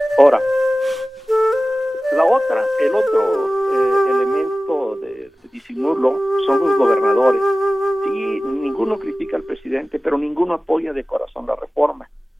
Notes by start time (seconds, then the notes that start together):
0.09 D5
0.33 C5
1.28 A4
1.53 C5
2.03 D5
2.28 C5
3.07 A4
3.35 G4
5.76 G4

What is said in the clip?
ahora, la otra, el otro eh, elemento de, de disimulo son los gobernadores. Sí, ninguno critica al presidente, pero ninguno apoya de corazón la reforma.